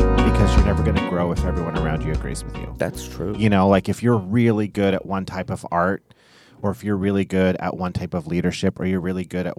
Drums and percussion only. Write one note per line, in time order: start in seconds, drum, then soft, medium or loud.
0.18 closed hi-hat medium
0.39 closed hi-hat soft
0.57 kick loud
0.57 cross-stick loud
0.57 closed hi-hat medium
0.78 closed hi-hat soft
0.97 closed hi-hat medium
1.36 closed hi-hat medium
1.57 closed hi-hat soft
1.76 closed hi-hat medium
1.96 closed hi-hat soft
2.14 kick loud
2.14 cross-stick loud
2.14 closed hi-hat medium
2.35 closed hi-hat soft
2.55 cross-stick medium
2.55 closed hi-hat medium
2.75 closed hi-hat soft
2.94 closed hi-hat medium
3.15 closed hi-hat soft
3.34 closed hi-hat medium
3.54 closed hi-hat soft
3.73 kick loud
3.73 cross-stick loud
3.73 closed hi-hat medium
3.93 closed hi-hat soft
4.12 closed hi-hat medium
4.32 closed hi-hat soft
4.52 closed hi-hat medium
4.72 closed hi-hat soft
4.92 closed hi-hat medium
5.30 kick loud
5.30 cross-stick loud
5.30 closed hi-hat medium
5.51 closed hi-hat soft
5.71 open hi-hat medium
5.91 closed hi-hat soft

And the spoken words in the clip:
because you're never going to grow if everyone around you agrees with you. That's true. You know, like if you're really good at one type of art, or if you're really good at one type of leadership, or you're really good at